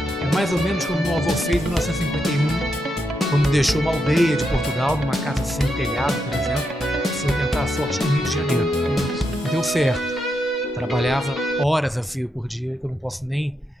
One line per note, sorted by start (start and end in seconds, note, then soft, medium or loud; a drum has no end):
0.00 0.13 D2 loud
0.00 1.73 B2 medium
0.00 1.75 F#3 medium
0.00 0.44 A3 medium
0.00 1.74 A3 medium
0.00 0.44 D4 medium
0.00 0.44 F#4 medium
0.00 1.73 F#4 medium
0.00 0.34 A4 medium
0.00 0.44 A4 medium
0.08 muted clean electric guitar stroke soft
0.08 closed hi-hat medium
0.22 0.30 E2 medium
0.22 0.28 C#4 medium
0.32 0.40 A3 medium
0.32 0.58 C#5 medium
0.32 snare loud
0.32 closed hi-hat medium
0.32 tambourine medium
0.57 0.75 D2 medium
0.57 1.50 D5 medium
0.57 muted clean electric guitar stroke soft
0.57 closed hi-hat medium
0.70 0.76 B3 medium
0.81 0.89 C#4 medium
0.81 closed hi-hat medium
0.94 1.02 D3 medium
0.94 muted clean electric guitar stroke soft
1.04 1.15 D2 loud
1.04 1.48 A3 medium
1.04 1.49 D4 medium
1.04 1.49 F#4 medium
1.04 1.49 A4 medium
1.04 closed hi-hat medium
1.17 1.26 E2 medium
1.17 1.24 C#4 medium
1.28 1.39 D2 medium
1.28 snare loud
1.28 closed hi-hat medium
1.28 tambourine medium
1.42 1.48 B3 medium
1.52 1.71 G#1 medium
1.52 muted clean electric guitar stroke soft
1.52 kick medium
1.52 open hi-hat medium
1.66 1.72 A3 medium
1.76 2.05 A1 loud
1.76 5.57 C#3 medium
1.76 5.57 E3 medium
1.76 2.35 A3 medium
1.76 3.67 A3 medium
1.76 1.85 A3 medium
1.76 2.35 C#4 medium
1.76 5.57 E4 medium
1.76 2.35 E4 medium
1.76 2.36 A4 medium
1.76 2.27 C#5 loud
1.76 kick loud
1.76 closed hi-hat medium
2.01 muted clean electric guitar stroke soft
2.01 closed hi-hat medium
2.14 2.22 C#2 medium
2.14 2.20 C#4 medium
2.24 2.32 A3 medium
2.24 2.50 A4 medium
2.24 snare loud
2.24 closed hi-hat loud
2.24 tambourine medium
2.48 2.77 B1 medium
2.48 2.95 A4 medium
2.48 muted clean electric guitar stroke soft
2.48 closed hi-hat medium
2.61 2.68 B3 medium
2.73 closed hi-hat loud
2.85 2.92 C#4 medium
2.97 3.15 A1 medium
2.97 3.41 A3 medium
2.97 3.41 C#4 medium
2.97 3.41 E4 medium
2.97 3.41 A4 medium
2.97 muted clean electric guitar stroke soft
2.97 closed hi-hat medium
3.10 3.17 E4 medium
3.21 3.44 F#4 medium
3.21 muted clean electric guitar stroke soft
3.21 snare loud
3.21 closed hi-hat medium
3.21 tambourine medium
3.44 3.63 G#1 medium
3.44 3.53 C#4 medium
3.44 3.52 G#4 medium
3.44 kick medium
3.44 closed hi-hat medium
3.58 3.65 B3 medium
3.68 3.97 A1 loud
3.68 4.27 A3 medium
3.68 5.59 A3 medium
3.68 3.77 A3 medium
3.68 4.27 C#4 medium
3.68 4.27 E4 medium
3.68 4.15 A4 medium
3.68 4.28 B4 medium
3.68 kick loud
3.68 closed hi-hat medium
3.93 muted clean electric guitar stroke soft
3.93 closed hi-hat medium
4.06 4.14 C#2 medium
4.06 4.13 C#4 medium
4.16 4.25 A3 medium
4.16 4.41 B4 loud
4.16 snare loud
4.16 closed hi-hat medium
4.16 tambourine medium
4.40 4.68 B1 loud
4.40 4.85 C#5 loud
4.40 muted clean electric guitar stroke soft
4.40 closed hi-hat medium
4.54 4.61 B3 medium
4.64 4.73 C#4 medium
4.64 closed hi-hat loud
4.79 muted clean electric guitar stroke soft
4.88 5.07 A1 medium
4.88 5.32 A3 medium
4.88 5.32 C#4 medium
4.88 5.33 E4 medium
4.88 5.33 A4 medium
4.88 closed hi-hat medium
5.02 5.09 C#4 medium
5.13 5.36 E5 medium
5.13 5.36 A5 medium
5.13 snare loud
5.13 closed hi-hat medium
5.13 tambourine medium
5.27 5.33 B3 medium
5.37 5.55 A#1 medium
5.37 5.60 B4 medium
5.37 5.83 E5 medium
5.37 muted clean electric guitar stroke soft
5.37 kick medium
5.37 closed hi-hat medium
5.50 5.56 A3 medium
5.59 5.89 B1 loud
5.59 8.45 B2 medium
5.59 7.51 B3 medium
5.59 5.69 B3 medium
5.59 6.19 C#4 medium
5.59 6.19 D4 medium
5.59 7.51 F#4 medium
5.59 6.19 F#4 medium
5.59 6.20 B4 medium
5.59 7.50 C#5 medium
5.59 6.06 C#5 loud
5.59 kick loud
5.59 closed hi-hat medium
5.85 muted clean electric guitar stroke soft
5.85 closed hi-hat medium
5.98 6.06 D2 loud
5.98 6.04 C#4 medium
6.08 6.16 A3 medium
6.08 6.16 B4 medium
6.08 snare loud
6.08 closed hi-hat loud
6.08 tambourine medium
6.33 6.61 C#2 medium
6.33 6.55 E5 loud
6.33 muted clean electric guitar stroke soft
6.33 closed hi-hat medium
6.46 6.52 B3 medium
6.56 6.62 D5 loud
6.56 closed hi-hat loud
6.70 6.77 C#4 medium
6.80 6.99 B1 loud
6.80 7.25 C#4 medium
6.80 7.25 D4 medium
6.80 7.25 F#4 medium
6.80 7.04 B4 medium
6.80 7.25 C#5 medium
6.80 muted clean electric guitar stroke soft
6.80 closed hi-hat medium
6.94 7.01 D4 medium
7.05 7.30 C#5 loud
7.05 muted clean electric guitar stroke soft
7.05 snare loud
7.05 closed hi-hat medium
7.05 tambourine medium
7.28 7.47 C#2 medium
7.28 7.37 C#4 medium
7.28 7.54 B4 loud
7.28 kick medium
7.28 closed hi-hat medium
7.42 7.48 B3 medium
7.52 7.81 D2 loud
7.52 8.48 F#3 medium
7.52 8.11 A3 medium
7.52 7.61 A3 medium
7.52 8.48 A3 medium
7.52 8.11 D4 medium
7.52 8.12 F#4 medium
7.52 8.48 F#4 medium
7.52 8.12 A4 medium
7.52 7.98 A4 medium
7.52 kick loud
7.52 closed hi-hat medium
7.77 muted clean electric guitar stroke soft
7.77 closed hi-hat medium
7.89 7.98 F#2 medium
7.89 7.97 C#4 medium
8.00 8.09 A3 medium
8.00 8.26 F#4 medium
8.00 snare loud
8.00 closed hi-hat medium
8.00 tambourine medium
8.25 8.43 E2 medium
8.25 9.17 G#4 medium
8.25 muted clean electric guitar stroke soft
8.25 closed hi-hat medium
8.38 8.44 B3 medium
8.48 9.44 B2 medium
8.48 9.44 E3 medium
8.48 8.67 E3 loud
8.48 8.68 G#3 medium
8.48 9.44 G#3 medium
8.48 8.69 B3 medium
8.48 8.57 C#4 medium
8.48 9.44 E4 medium
8.48 8.69 E4 medium
8.48 8.69 G#4 medium
8.48 closed hi-hat medium
8.62 muted clean electric guitar stroke soft
8.73 8.91 E2 medium
8.73 9.17 G#3 medium
8.73 9.17 B3 medium
8.73 9.17 E4 medium
8.73 9.17 B4 medium
8.73 closed hi-hat medium
8.86 8.92 C#4 medium
8.97 9.07 E2 medium
8.97 snare loud
8.97 closed hi-hat medium
8.97 tambourine medium
9.10 9.16 B3 medium
9.21 9.39 A#1 medium
9.21 muted clean electric guitar stroke soft
9.21 kick medium
9.21 open hi-hat medium
9.33 9.40 G#3 medium
9.45 10.03 B3 medium
9.45 10.04 D#4 medium
9.45 10.04 F#4 medium
9.45 10.04 B4 medium
9.45 9.95 D#5 loud
9.93 10.16 B4 medium
10.17 10.62 B4 medium
10.64 11.08 B3 medium
10.64 11.09 D#4 medium
10.64 11.09 F#4 medium
10.64 11.09 G#4 medium
10.91 11.13 G#4 medium
11.13 11.37 A#4 medium
11.37 11.63 B3 medium
11.37 11.63 D#4 medium
11.37 11.63 F#4 medium
11.37 11.63 B4 medium